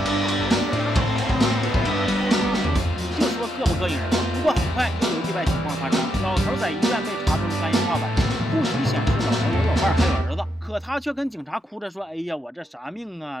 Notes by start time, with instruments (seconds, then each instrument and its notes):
Already playing: picked electric bass G2, transistor combo organ A4 D5 G5 B5
0.05 overdriven electric guitar G2 D3 G3 B3 D4 G4, ride
0.28 ride
0.50 overdriven electric guitar G2 D3 G3 B3 D4 G4, snare, ride
0.72 overdriven electric guitar A2 E3 A3 C4 E4 A4, picked electric bass A2, transistor combo organ C5 E5 C6, ride
0.94 overdriven electric guitar A2 E3 A3 C4 E4, kick, ride
0.99 overdriven electric guitar A4
1.18 lead electric guitar C4, ride
1.29 picked electric bass A2, kick
1.39 overdriven electric guitar A2 E3 A3 C4 E4 A4, snare, ride
1.62 overdriven electric guitar A2 E3 A3 C4 E4 A4, lead electric guitar B3, ride
1.74 picked electric bass A2, kick
1.85 overdriven electric guitar G2 D3 G3 B3 D4 G4, picked electric bass G2, transistor combo organ G4 B4 D5 B5, ride
2.08 picked electric bass G3, ride
2.30 overdriven electric guitar G2 D3 G3 B3 D4 G4, snare, ride
2.52 overdriven electric guitar G2 D3 G3 B3 D4 G4, snare
2.64 floor tom
2.73 overdriven electric guitar F2 F3 A3 C4, picked electric bass F2, kick, closed hi-hat
2.77 overdriven electric guitar F4
2.97 overdriven electric guitar A3 C4 F4, closed hi-hat
3.10 snare
3.20 overdriven electric guitar F3 A3 C4 F4, snare, closed hi-hat
3.42 overdriven electric guitar A3 C4 F4, closed hi-hat
3.66 picked electric bass F2, overdriven electric guitar A3, kick, closed hi-hat
3.88 overdriven electric guitar A3 C4 F4, closed hi-hat
4.11 overdriven electric guitar F3 A3 C4 F4, snare, closed hi-hat
4.33 overdriven electric guitar C4, closed hi-hat
4.56 picked electric bass E2, overdriven electric guitar E3 G3 C4 E4, kick, closed hi-hat
4.78 picked electric bass E2, overdriven electric guitar G3 C4 E4, closed hi-hat
5.00 overdriven electric guitar E3 G3 C4 E4, snare, closed hi-hat
5.23 picked electric bass E3, overdriven electric guitar G3 C4 E4, closed hi-hat
5.46 picked electric bass E3, overdriven electric guitar G3, kick, closed hi-hat
5.68 overdriven electric guitar G3 C4 E4, closed hi-hat
5.91 overdriven electric guitar E3 G3 C4 E4 G4, snare, closed hi-hat
6.13 picked electric bass G2, overdriven electric guitar G2 D3 G3 B3 D4, kick, closed hi-hat
6.35 overdriven electric guitar G2 D3 G3 B3 D4, picked electric bass G2, transistor combo organ G4 B4 D5 A5, kick, closed hi-hat
6.58 overdriven electric guitar B3 D4, closed hi-hat
6.62 overdriven electric guitar G3
6.80 overdriven electric guitar D3 G3 B3 D4, snare, closed hi-hat
7.02 overdriven electric guitar G3 B3 D4, closed hi-hat
7.06 overdriven electric guitar D4
7.27 picked electric bass G2, overdriven electric guitar B3, kick, closed hi-hat
7.48 overdriven electric guitar G3 B3 D4, closed hi-hat
7.70 overdriven electric guitar G2 D3 G3 B3 D4 A4, snare, closed hi-hat
7.93 picked electric bass A2, overdriven electric guitar A2 E3 A3 C4 E4, transistor combo organ A4 C5 A5, closed hi-hat
7.97 transistor combo organ E4
8.17 overdriven electric guitar A2 E3 A3 C4 E4, kick, snare
8.29 snare
8.39 picked electric bass A2, overdriven electric guitar A3 C4 E4, high tom
8.52 high tom
8.62 overdriven electric guitar E3 A3 C4 E4, snare
8.74 mid tom
8.85 picked electric bass A2, overdriven electric guitar A3 C4 E4, mid tom
8.96 mid tom
9.06 picked electric bass A2, overdriven electric guitar C4, kick, mid tom
9.19 snare
9.30 overdriven electric guitar A3 C4 E4, snare
9.41 mid tom
9.51 overdriven electric guitar A2 E3 A3 C4 A4, floor tom
9.56 overdriven electric guitar E4
9.64 floor tom
9.74 picked electric bass D2, overdriven electric guitar E4, snare
9.87 floor tom
9.96 picked electric bass C2, overdriven electric guitar C3 E3 G3 C4 E4 G4, transistor combo organ E4 A4 C5 G5, snare, floor tom, crash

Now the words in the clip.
别让这娘们跑了啊！别让他跑了啊！你就说膈不膈应人吧。不过很快又有意外情况发生，老头在医院被查出了肝硬化晚期，户籍显示老头有老伴还有儿子，可他却跟警察哭着说：“哎呀，我这啥命啊？